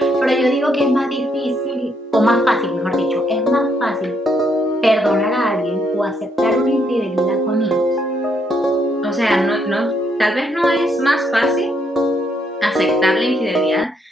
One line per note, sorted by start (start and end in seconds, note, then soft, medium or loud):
0.01 0.12 C#4 medium
0.01 0.12 F4 medium
0.01 0.12 G#4 medium
0.01 0.12 C#5 medium
0.14 0.70 C#4 medium
0.14 0.70 F4 medium
0.14 0.70 G#4 medium
0.14 0.70 C#5 medium
0.80 1.69 C#4 medium
0.80 1.69 F4 medium
0.80 1.69 G#4 medium
0.80 1.69 C#5 medium
2.13 2.25 C#4 medium
2.13 2.25 F4 medium
2.13 2.25 A#4 medium
2.13 2.25 C#5 medium
2.27 2.82 C#4 medium
2.27 2.82 F4 medium
2.27 2.82 A#4 medium
2.27 2.82 C5 medium
2.93 3.38 C#4 medium
2.93 3.38 F4 medium
2.93 3.38 A#4 medium
2.93 3.38 C5 medium
3.46 4.13 C#4 medium
3.46 4.13 F4 medium
3.46 4.13 A#4 medium
3.46 4.13 C#5 medium
4.26 4.37 D#4 medium
4.26 4.37 F#4 medium
4.26 4.37 A#4 medium
4.26 4.37 D#5 medium
4.39 4.95 D#4 medium
4.39 4.95 F#4 medium
4.39 4.95 A#4 medium
4.39 4.95 D#5 medium
5.06 5.94 D#4 medium
5.06 5.94 F#4 medium
5.06 5.94 A#4 medium
5.06 5.94 D#5 medium
6.38 6.49 C4 medium
6.38 6.49 F4 medium
6.38 6.49 G#4 medium
6.38 6.49 C5 medium
6.51 7.07 C4 medium
6.51 7.07 F4 medium
6.51 7.07 G#4 medium
6.51 7.07 C5 medium
7.18 7.62 C4 medium
7.18 7.62 F4 medium
7.18 7.62 G#4 medium
7.18 7.62 C5 medium
7.71 8.38 C4 medium
7.71 8.38 F4 medium
7.71 8.38 G#4 medium
7.71 8.38 C5 medium
7.71 7.96 C6 medium
7.98 8.22 G#5 medium
8.24 8.49 D#5 medium
8.50 8.62 C#4 medium
8.50 8.62 F4 medium
8.50 8.62 G#4 medium
8.50 8.62 C#5 medium
8.64 9.19 C#4 medium
8.64 9.19 F4 medium
8.64 9.19 G#4 medium
8.64 9.19 C#5 medium
9.30 10.19 C#4 medium
9.30 10.19 F4 medium
9.30 10.19 G#4 medium
9.30 10.19 C#5 medium
10.63 10.74 C#4 medium
10.63 10.74 F4 medium
10.63 10.74 A#4 medium
10.63 10.74 C#5 loud
10.77 11.32 C#4 medium
10.77 11.32 F4 medium
10.77 11.32 A#4 medium
10.77 11.32 C#5 medium
11.43 11.87 C#4 medium
11.43 11.87 F4 medium
11.43 11.87 A#4 medium
11.43 11.87 C#5 medium
11.96 12.62 C#4 medium
11.96 12.62 F4 medium
11.96 12.62 A#4 medium
11.96 12.62 C#5 medium
12.75 12.87 D#4 medium
12.75 12.87 F#4 medium
12.75 12.87 A#4 medium
12.75 12.87 D#5 medium
12.89 13.44 D#4 medium
12.89 13.44 F#4 medium
12.89 13.44 A#4 medium
12.89 13.44 C5 medium
13.55 13.84 D#4 medium
13.55 13.84 F#4 medium
13.55 13.84 A#4 medium
13.55 13.84 D#5 medium